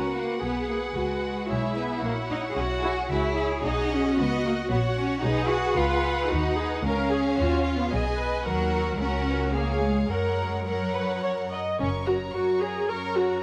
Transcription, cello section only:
0.00 0.14 C#4 medium
0.14 0.41 A#3 medium
0.42 0.68 B3 medium
0.69 0.77 A#3 medium
0.96 1.75 G#3 medium
1.77 2.03 B3 medium
2.03 2.11 A#3 medium
2.30 2.38 D#4 medium
2.50 2.57 G#4 medium
2.56 3.10 F#4 medium
3.10 3.63 E4 medium
3.63 3.90 D#4 medium
3.91 4.18 C#4 medium
4.17 4.44 B3 medium
4.44 4.52 A#3 medium
4.70 4.78 B3 medium
4.97 5.23 C#4 medium
5.23 5.50 D#4 medium
5.50 5.77 F#4 medium
5.77 6.31 F4 medium
6.31 6.84 D#4 medium
6.84 7.77 C#4 medium
7.79 8.06 B3 medium
8.46 8.97 F#3 medium
9.00 9.55 C#4 medium
9.55 9.83 A#3 medium
9.83 10.09 G#3 medium
10.11 10.66 G#3 medium
10.67 11.51 F#3 soft
11.79 12.28 F#2 medium
12.34 12.82 F#2 soft
12.89 13.36 F#2 soft

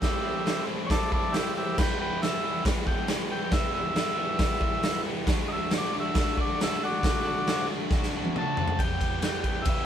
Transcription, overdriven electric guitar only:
0.00 0.45 A2 medium
0.00 0.43 E3 medium
0.00 0.25 A3 loud
0.00 0.22 C4 loud
0.04 0.20 E4 medium
0.21 0.45 C4 medium
0.21 0.47 E4 medium
0.26 0.43 A3 medium
0.43 0.69 E3 medium
0.43 0.67 A3 medium
0.43 0.66 C4 medium
0.48 0.65 E4 medium
0.66 0.90 E3 medium
0.66 0.91 A3 medium
0.66 0.92 C4 medium
0.66 0.94 E4 medium
0.71 1.13 A2 medium
0.90 1.16 E3 medium
0.90 1.14 A3 medium
0.90 1.12 C4 medium
0.94 1.12 E4 medium
1.12 1.33 E3 medium
1.12 1.34 A3 medium
1.12 1.35 C4 medium
1.12 1.38 E4 medium
1.17 1.58 A2 medium
1.33 1.78 E3 medium
1.33 1.58 A3 medium
1.33 1.56 C4 medium
1.38 1.55 E4 medium
1.55 1.77 C4 medium
1.55 1.81 E4 medium
1.60 1.78 A3 medium
1.77 2.49 E2 medium
1.77 2.22 B2 medium
1.77 2.04 E3 loud
1.77 2.02 G3 loud
1.77 2.01 B3 medium
1.82 1.99 E4 medium
1.99 2.24 G3 medium
1.99 2.26 B3 medium
1.99 2.27 E4 medium
2.04 2.22 E3 medium
2.23 2.46 E3 medium
2.23 2.45 G3 medium
2.23 2.45 B3 medium
2.27 2.43 E4 medium
2.44 2.63 E3 medium
2.44 2.65 G3 medium
2.44 2.67 B3 medium
2.44 2.68 E4 loud
2.48 2.90 E2 medium
2.48 2.89 B2 medium
2.64 2.89 E3 medium
2.64 2.87 G3 medium
2.64 2.86 B3 medium
2.69 2.85 E4 medium
2.86 3.05 E3 medium
2.86 3.07 G3 medium
2.86 3.08 B3 loud
2.86 3.09 E4 medium
2.90 3.33 E2 medium
2.90 3.33 B2 medium
3.07 3.32 E3 medium
3.07 3.31 G3 medium
3.07 3.29 B3 medium
3.07 3.27 E4 loud
3.28 3.53 B3 medium
3.28 3.54 E4 medium
3.32 3.51 E3 medium
3.32 3.52 G3 medium
3.50 3.96 E2 medium
3.50 3.96 B2 medium
3.50 3.76 E3 loud
3.50 3.74 G3 loud
3.55 3.73 B3 medium
3.55 3.71 E4 loud
3.72 3.95 G3 medium
3.72 3.97 B3 medium
3.72 3.98 E4 medium
3.77 3.93 E3 medium
3.94 4.19 E3 medium
3.94 4.17 G3 medium
3.94 4.16 B3 medium
3.99 4.16 E4 medium
4.17 4.63 E2 medium
4.17 4.63 B2 medium
4.17 4.36 E3 medium
4.17 4.38 G3 loud
4.17 4.39 B3 medium
4.17 4.41 E4 medium
4.38 4.62 E3 medium
4.38 4.61 G3 medium
4.38 4.60 B3 medium
4.42 4.59 E4 medium
4.60 5.07 E2 medium
4.60 5.07 B2 medium
4.60 4.82 E3 medium
4.60 4.84 G3 medium
4.60 4.86 B3 medium
4.60 4.87 E4 medium
4.83 5.10 E3 medium
4.83 5.09 G3 medium
4.83 5.07 B3 medium
4.88 5.05 E4 medium
5.06 5.27 G3 medium
5.06 5.28 B3 medium
5.06 5.27 E4 medium
5.11 5.26 E3 medium
5.26 5.71 D3 loud
5.26 5.54 A3 medium
5.26 5.52 D4 loud
5.30 5.49 F#4 loud
5.50 5.75 D4 medium
5.50 5.76 F#4 medium
5.55 5.72 A3 medium
5.71 5.97 D3 medium
5.71 5.96 A3 medium
5.71 5.94 D4 medium
5.76 5.92 F#4 medium
5.92 6.17 A3 medium
5.92 6.19 D4 medium
5.92 6.20 F#4 medium
5.98 6.16 D3 medium
6.17 6.41 D3 medium
6.17 6.39 A3 medium
6.17 6.38 D4 medium
6.21 6.36 F#4 medium
6.38 6.60 A3 medium
6.38 6.61 D4 medium
6.38 6.63 F#4 medium
6.43 6.59 D3 medium
6.60 7.02 D3 medium
6.60 6.83 A3 medium
6.60 6.82 D4 medium
6.60 6.78 F#4 loud
6.80 7.05 D4 medium
6.80 7.07 F#4 medium
6.84 7.04 A3 medium
7.03 7.46 D3 medium
7.03 7.28 A3 loud
7.03 7.26 D4 medium
7.08 7.24 F#4 loud
7.25 7.50 D4 medium
7.25 7.51 F#4 medium
7.30 7.48 A3 medium
7.47 7.73 D3 medium
7.47 7.72 A3 medium
7.47 7.71 D4 medium
7.52 7.69 F#4 medium
7.71 7.92 D3 medium
7.71 7.94 A3 medium
7.71 7.96 D4 medium
7.71 7.97 F#4 loud
7.93 8.18 D3 medium
7.93 8.17 A3 medium
7.97 8.15 D4 medium
7.97 8.14 F#4 medium
8.15 8.36 A3 medium
8.15 8.38 D4 medium
8.15 8.40 F#4 medium
8.19 8.35 D3 medium
8.36 8.78 D3 medium
8.36 8.61 A3 medium
8.36 8.59 D4 medium
8.41 8.57 F#4 medium
8.58 8.79 D4 medium
8.58 8.78 F#4 medium
8.62 8.80 A3 medium
8.80 9.22 E2 medium
8.80 9.22 B2 medium
8.80 9.05 E3 medium
8.80 9.04 G3 medium
8.80 9.02 B3 medium
8.85 9.01 G4 loud
9.01 9.24 G3 medium
9.01 9.25 B3 medium
9.01 9.26 G4 medium
9.06 9.24 E3 medium
9.22 9.65 E2 loud
9.22 9.66 B2 medium
9.22 9.50 E3 medium
9.22 9.48 G3 loud
9.22 9.47 B3 loud
9.26 9.45 G4 loud
9.45 9.67 G3 medium
9.45 9.68 B3 medium
9.45 9.69 G4 medium
9.50 9.67 E3 medium
9.65 9.85 E2 loud
9.65 9.85 B2 loud
9.65 9.85 E3 medium
9.65 9.85 G3 loud
9.69 9.85 B3 medium
9.69 9.85 G4 loud

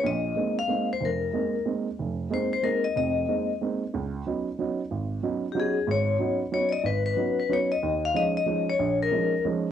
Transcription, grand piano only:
0.04 0.31 A#1 medium
0.04 0.31 A#2 medium
0.36 0.57 G#3 soft
0.36 0.57 A#3 soft
0.36 0.57 C4 soft
0.36 0.57 D#4 medium
0.68 0.89 G#3 soft
0.68 0.89 A#3 soft
0.68 0.90 C4 soft
0.68 0.90 D#4 medium
1.01 1.28 F1 medium
1.33 1.54 G#3 soft
1.33 1.55 A#3 soft
1.33 1.55 C4 soft
1.33 1.55 D#4 soft
1.65 1.87 G#3 soft
1.65 1.87 A#3 soft
1.65 1.87 C4 soft
1.65 1.87 D#4 soft
1.99 2.26 F1 medium
2.30 2.52 G#3 soft
2.30 2.52 A#3 soft
2.30 2.52 C4 soft
2.30 2.52 D#4 medium
2.63 2.84 G#3 soft
2.63 2.84 A#3 soft
2.63 2.84 C4 soft
2.63 2.85 D#4 medium
2.96 3.23 F1 medium
2.96 3.23 F2 medium
3.28 3.49 G#3 soft
3.28 3.49 A#3 soft
3.28 3.50 C4 soft
3.28 3.50 D#4 medium
3.61 3.82 G#3 soft
3.61 3.82 A#3 soft
3.61 3.82 C4 soft
3.61 3.82 D#4 medium
3.94 4.21 C#2 medium
4.26 4.47 F#3 soft
4.26 4.47 B3 soft
4.26 4.47 C#4 soft
4.26 4.47 D#4 medium
4.59 4.79 F#3 soft
4.59 4.79 B3 soft
4.59 4.80 C#4 soft
4.59 4.80 D#4 medium
4.91 5.18 G#1 medium
5.23 5.44 F#3 soft
5.23 5.44 B3 soft
5.23 5.44 C#4 soft
5.23 5.44 D#4 medium
5.55 5.76 F#3 medium
5.55 5.76 B3 soft
5.55 5.77 C#4 soft
5.55 5.77 D#4 medium
5.87 6.15 G#1 medium
5.87 6.15 G#2 medium
6.19 6.41 F#3 soft
6.19 6.41 B3 soft
6.19 6.41 C#4 soft
6.19 6.41 D#4 medium
6.52 6.73 F#3 soft
6.52 6.74 B3 soft
6.52 6.74 C#4 soft
6.52 6.74 D#4 medium
6.84 7.12 G#1 medium
7.17 7.38 F#3 soft
7.17 7.39 B3 soft
7.17 7.39 C#4 soft
7.17 7.39 D#4 medium
7.49 7.71 F#3 soft
7.49 7.71 B3 soft
7.49 7.71 C#4 soft
7.49 7.71 D#4 medium
7.83 8.10 D#2 medium
8.14 8.36 F3 medium
8.14 8.36 G#3 soft
8.14 8.36 C#4 soft
8.14 8.36 D#4 medium
8.46 8.68 F3 soft
8.46 8.68 G#3 soft
8.46 8.68 C#4 soft
8.46 8.68 D#4 medium
8.79 9.07 A#1 medium
9.11 9.33 F3 medium
9.11 9.33 G#3 soft
9.11 9.33 C#4 soft
9.11 9.33 D#4 medium
9.45 9.66 F3 medium
9.45 9.66 G#3 soft
9.45 9.66 C#4 soft
9.45 9.66 D#4 medium

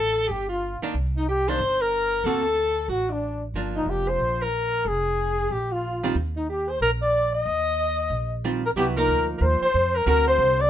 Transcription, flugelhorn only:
0.00 0.33 A4 medium
0.31 0.50 G4 medium
0.51 0.81 F4 medium
1.19 1.28 D#4 medium
1.30 1.50 G4 medium
1.49 1.83 C5 loud
1.81 2.28 A#4 medium
2.26 2.91 A4 medium
2.91 3.14 F#4 medium
3.12 3.44 D4 medium
3.77 3.92 D#4 medium
3.90 4.11 G4 medium
4.10 4.45 C5 medium
4.44 4.89 A#4 medium
4.88 5.54 G#4 medium
5.52 5.74 G4 medium
5.73 6.04 F4 medium
6.37 6.48 D#4 medium
6.51 6.73 G4 medium
6.71 6.81 C5 medium
6.82 6.91 A#4 medium
7.03 7.32 D5 medium
7.35 8.40 D#5 loud
8.66 8.71 A#4 medium
8.78 8.87 G4 medium
8.98 9.28 A#4 medium
9.41 9.46 A#4 medium
9.41 9.63 C5 medium
9.65 9.99 C5 medium
9.97 10.08 A#4 medium
10.09 10.26 A#4 loud
10.29 10.63 C5 loud
10.61 10.70 D5 loud

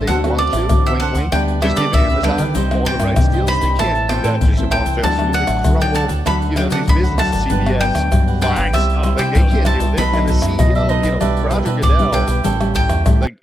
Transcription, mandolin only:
0.07 0.16 F#5 medium
0.39 0.82 D5 medium
0.86 0.91 E5 medium
1.00 1.32 F#5 medium
1.32 1.40 G5 loud
1.62 1.77 E5 medium
1.77 1.94 D5 medium
1.94 2.23 E5 medium
2.24 2.85 G5 loud
2.86 3.44 G5 loud
3.48 3.77 B5 loud
3.79 4.08 A5 medium
4.09 4.68 G5 medium
4.72 5.01 G5 medium
5.04 5.32 A5 loud
5.34 5.81 F#5 medium
5.82 5.95 G5 loud
5.95 6.04 A5 loud
6.27 6.35 B5 loud
6.57 6.62 G5 medium
6.72 6.77 F#5 medium
6.89 7.19 B5 medium
7.19 7.80 A5 medium
7.81 8.39 G5 loud
8.42 8.74 G5 medium
8.74 9.22 E5 medium
9.19 9.66 G5 medium
9.66 9.95 A5 medium
9.98 11.89 B5 medium
11.83 12.12 D5 medium
12.14 12.71 G5 medium
12.76 13.27 G5 loud

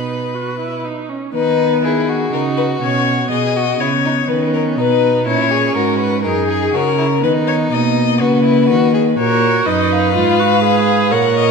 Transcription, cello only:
0.00 0.84 B2 medium
1.35 2.29 D#3 medium
2.33 2.81 C#3 medium
2.82 3.30 B2 medium
3.31 3.79 B2 medium
3.80 4.28 C#3 medium
4.28 4.79 D#3 medium
4.78 5.28 B2 medium
5.26 5.75 A#2 medium
5.75 6.26 G#2 medium
6.24 6.73 F#2 medium
6.74 7.25 C#3 medium
7.23 7.71 D#3 medium
7.72 8.22 B2 medium
8.21 8.71 C#3 medium
8.70 9.18 D#3 medium
9.18 9.66 A#2 medium
9.67 10.16 F#2 medium
10.15 11.14 G#2 medium
11.12 11.50 A#2 medium

